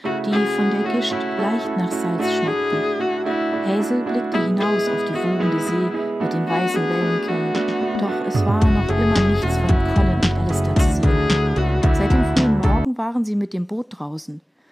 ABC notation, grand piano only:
X:1
M:4/4
L:1/8
Q:1/4=112
K:F#m
V:1 name="Grand piano"
[A,CEF] [A,CEF] [A,CEF] [A,CEF] [A,CEF] [A,CEA] [A,CEF] [A,CEF] | [A,DEF] [A,DEF] [A,DEF] [A,DEF] [A,DEF] [A,DEF] [A,DEF] [A,DEF] | [G,B,EG] [G,B,EG] [G,B,EB] [G,B,EG] [G,B,EG] [G,B,EG] [G,B,EG] [A,B,DF]- | [A,B,DF] [A,B,DF] [A,B,DF] [A,B,DF] [A,B,DF] [A,B,DF] [A,B,DF] [A,B,DG] |
[A,CEF] [A,CEA] [A,CEF] [A,CEF] [A,CEF] [A,CEF] [A,CEF] [A,CEG] | [A,DEF] [A,DEF] [A,DEF] [A,DEF] [A,DEF] [A,DEF] [A,DEF] [A,DEA] |]
V:2 name="Grand piano" clef=bass
C,3 z4 z | A,,3 z4 z | B,,3 z4 z | z8 |
C,3 z4 z | A,,3 z4 z |]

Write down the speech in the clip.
die von der Gischt leicht nach Salz schmeckten. Hazel blickte hinaus auf die wogende See mit den weißen Wellenkämmen, doch es war noch immer nichts von Colin und Alistair zu sehen. Seit dem frühen Morgen waren sie mit dem Boot draußen.